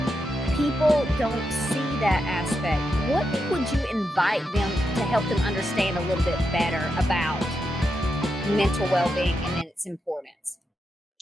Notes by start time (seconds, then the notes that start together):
Already playing: D5
0.04 E2 C3 G3 C4 E4, snare, closed hi-hat
0.25 C2 E5
0.46 E2 E5, kick, closed hi-hat
0.68 C2 C3 G3 C4 E4
0.86 C#2 D5, snare, closed hi-hat
1.08 D2 D3 F#3 A3 D4, kick
1.26 A4
1.30 D2, closed hi-hat
1.50 D2
1.61 snare
1.67 D3 F#3 A3 D5, snare, closed hi-hat
1.72 D4
1.91 D2
2.08 C2 B4, kick, closed hi-hat
2.31 A1 D3 F#3 A3 D4
2.48 D2 D5, snare, closed hi-hat
2.62 snare
2.71 D3 F#3 A3 D4, kick
2.89 D2 D5, kick, closed hi-hat
3.13 D2
3.22 F#5
3.33 G2 D3 F#3 A3 D4, snare, closed hi-hat
3.53 D2 E5
3.74 D5, kick, crash
4.16 D5 F#5
4.54 B1 B2 D#3 F#3 B3 D#5, kick, crash
4.59 D#4
4.66 closed hi-hat
4.76 B1, kick, closed hi-hat
4.86 closed hi-hat
4.96 B1 D#3 F#3 B3 D#4 B4, snare, closed hi-hat
5.16 B1 B3 D#4 B4, snare, closed hi-hat
5.20 F#3
5.27 snare, closed hi-hat
5.37 B1 D#5, kick, closed hi-hat
5.48 closed hi-hat
5.57 A2 F#3 B3 D#4, closed hi-hat
5.68 closed hi-hat
5.77 B1 B2 D#3 F#3 B3 D#4, snare, closed hi-hat
5.98 D#2 F#3 B3 D#4, closed hi-hat
6.10 closed hi-hat
6.17 E1 E3 G3 B3 E4 E5, kick, closed hi-hat
6.39 E1, kick, closed hi-hat
6.59 E1 E3 G3 B3 E4, snare, closed hi-hat
6.70 closed hi-hat
6.80 E1 B3 E4, closed hi-hat
6.84 G3
6.90 snare
7.00 E1, kick, closed hi-hat
7.21 D2 G3 B3 E4, closed hi-hat
7.41 E1 E3 G3 B3 E4 B4, snare, closed hi-hat
7.52 closed hi-hat
7.61 E1 G3 B3 E4, closed hi-hat
7.80 D2 D3 A3 D4 F#4 D5, kick, closed hi-hat
7.93 closed hi-hat
8.02 D2, kick, closed hi-hat
8.12 closed hi-hat
8.22 D2 D3 A3 D4 F#4 A4, snare, closed hi-hat
8.41 D2 D4 F#4 A4, closed hi-hat
8.46 A3
8.54 closed hi-hat
8.61 D2 D5, kick, closed hi-hat
8.75 closed hi-hat
8.84 C3 A3 D4 F#4, closed hi-hat
8.96 closed hi-hat
9.05 D2 D3 A3 D4 F#4 C5, snare, closed hi-hat
9.25 E1 E3 G3 B3 E4, kick, closed hi-hat
9.37 closed hi-hat
9.45 E1 E3 G3 B3 E4 E5, closed hi-hat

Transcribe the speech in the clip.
people don't see that aspect. What would you invite them to help them understand a little bit better about mental well being and then its importance?